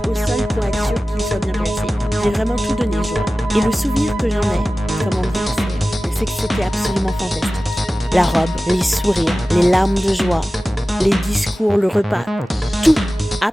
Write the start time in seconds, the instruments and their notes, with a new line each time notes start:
Already playing: synth drone G#2, analog synth pad G#4 D#5 B5
0.04 kick, closed hi-hat
0.16 acid bass G#3, closed hi-hat
0.27 analog synth bass G#2, open hi-hat
0.39 analog synth bass G#1, acid bass G#2, closed hi-hat
0.50 acid bass G#2, kick, closed hi-hat
0.62 acid bass A#2, closed hi-hat
0.73 analog synth bass G#1, acid bass G#3, kick, open hi-hat
0.85 analog synth bass G#1, acid bass G#2, closed hi-hat
0.96 acid bass F#2, kick, closed hi-hat
1.08 closed hi-hat
1.19 analog synth bass G#1, open hi-hat
1.31 analog synth bass G#1, acid bass G#2, cross-stick, closed hi-hat
1.42 kick, closed hi-hat
1.54 acid bass G#3, cross-stick, closed hi-hat
1.66 analog synth bass G#1, open hi-hat
1.77 analog synth bass G#1, acid bass G#2, closed hi-hat
1.89 acid bass G#2, kick, closed hi-hat
2.00 acid bass A#2, closed hi-hat
2.12 analog synth bass G#2, acid bass G#3, open hi-hat
2.23 analog synth bass G#1, acid bass G#2, closed hi-hat
2.35 acid bass F#2, kick, closed hi-hat
2.46 closed hi-hat
2.58 analog synth bass G#1, open hi-hat
2.70 analog synth bass G#1, acid bass G#2, closed hi-hat
2.81 kick, closed hi-hat
2.93 acid bass G#3, closed hi-hat
3.04 analog synth bass G#1, open hi-hat
3.16 analog synth bass G#1, acid bass G#2, cross-stick, closed hi-hat
3.27 acid bass G#2, kick, closed hi-hat
3.39 acid bass A#2, cross-stick, closed hi-hat
3.50 analog synth bass G#1, acid bass G#3, open hi-hat
3.62 analog synth bass G#1, acid bass G#2, closed hi-hat
3.73 acid bass F#2, kick, closed hi-hat
3.85 closed hi-hat
3.96 analog synth bass G#2, open hi-hat
4.08 analog synth bass G#1, acid bass G#2, closed hi-hat
4.19 kick, closed hi-hat
4.31 acid bass G#3, closed hi-hat
4.42 analog synth bass G#2, kick, open hi-hat
4.54 analog synth bass G#1, acid bass G#2, closed hi-hat
4.66 acid bass F#2, kick, closed hi-hat
4.77 acid bass G#2, closed hi-hat
4.89 analog synth bass G#1, acid bass D#3, open hi-hat
5.00 acid bass G#2, analog synth bass G#2, cross-stick, closed hi-hat
5.12 acid bass G#2, kick, closed hi-hat, tambourine
5.23 acid bass A#2, cross-stick, closed hi-hat, tambourine
5.35 analog synth bass G#1, acid bass G#3, open hi-hat
5.46 analog synth bass G#1, acid bass G#2, closed hi-hat, tambourine
5.58 acid bass F#2, kick, snare, closed hi-hat, tambourine
5.70 closed hi-hat, tambourine
5.81 analog synth bass G#2, open hi-hat
5.92 analog synth bass G#1, acid bass G#2, closed hi-hat, tambourine
6.04 kick, closed hi-hat, tambourine
6.15 acid bass F#2, analog synth pad A#5, closed hi-hat, tambourine
6.27 analog synth bass G#1, open hi-hat
6.39 analog synth bass G#1, acid bass G#2, closed hi-hat, tambourine
6.50 acid bass G#2, kick, snare, closed hi-hat, tambourine
6.62 acid bass A#2, closed hi-hat, tambourine
6.73 analog synth bass G#1, acid bass G#3, open hi-hat
6.85 analog synth bass G#1, acid bass G#2, cross-stick, closed hi-hat, tambourine
6.96 acid bass F#2, kick, closed hi-hat, tambourine
7.08 cross-stick, closed hi-hat, tambourine
7.19 analog synth bass G#1, open hi-hat
7.31 analog synth bass G#1, acid bass G#2, closed hi-hat, tambourine
7.42 kick, snare, closed hi-hat
7.54 acid bass F#2, closed hi-hat, tambourine
7.66 analog synth bass G#2, open hi-hat
7.77 analog synth bass G#1, acid bass G#2, closed hi-hat, tambourine
7.89 acid bass G#2, kick, closed hi-hat, tambourine
8.00 acid bass A#2, closed hi-hat, tambourine
8.12 analog synth bass G#1, acid bass G#3, kick, open hi-hat
8.23 analog synth bass G#1, acid bass G#2, closed hi-hat, tambourine
8.35 acid bass F#2, kick, snare, closed hi-hat, tambourine
8.46 closed hi-hat, tambourine
8.58 analog synth bass G#1, open hi-hat
8.70 analog synth bass G#1, acid bass G#2, cross-stick, closed hi-hat, tambourine
8.81 kick, closed hi-hat, tambourine
8.93 acid bass F#2, cross-stick, closed hi-hat, tambourine
9.04 analog synth bass G#1, open hi-hat
9.16 analog synth bass G#1, acid bass G#2, closed hi-hat, tambourine
9.27 acid bass G#2, kick, snare, closed hi-hat, tambourine
9.39 acid bass A#2, closed hi-hat, tambourine
9.50 analog synth bass G#2, acid bass G#3, open hi-hat
9.62 analog synth bass G#1, acid bass G#2, closed hi-hat, tambourine
9.73 acid bass F#2, kick, closed hi-hat, tambourine
9.85 closed hi-hat, tambourine
9.96 analog synth bass G#1, open hi-hat
10.08 analog synth bass G#1, acid bass G#2, closed hi-hat, tambourine
10.19 kick, snare, closed hi-hat, tambourine
10.31 acid bass F#2, closed hi-hat, tambourine
10.42 analog synth bass G#1, open hi-hat
10.54 analog synth bass G#1, acid bass G#2, cross-stick, closed hi-hat, tambourine
10.66 acid bass G#2, kick, closed hi-hat, tambourine
10.77 acid bass A#2, cross-stick, closed hi-hat, tambourine
10.89 analog synth bass G#1, acid bass G#3, open hi-hat
11.00 analog synth bass G#1, acid bass G#2, closed hi-hat, tambourine
11.12 acid bass F#2, kick, snare, closed hi-hat, tambourine
11.23 closed hi-hat, tambourine
11.35 analog synth bass G#2, open hi-hat
11.46 analog synth bass G#1, acid bass G#2, closed hi-hat, tambourine
11.69 acid bass F#2
11.93 acid bass G#2
12.04 acid bass G#2
12.16 acid bass A#2
12.27 acid bass G#3
12.39 acid bass G#2
12.50 acid bass G#2, analog synth pad G#4, kick, closed hi-hat, crash, tambourine
12.62 acid bass A#2, cross-stick, closed hi-hat, tambourine
12.73 analog synth bass G#1, acid bass G#3, open hi-hat
12.83 analog synth bass G#1, acid bass G#2, analog synth pad B5, closed hi-hat, tambourine
12.96 acid bass F#2, kick, snare, closed hi-hat, tambourine
13.08 analog synth pad D#5, closed hi-hat, tambourine
13.20 analog synth bass G#2, open hi-hat
13.31 analog synth bass G#1, acid bass G#2, closed hi-hat, tambourine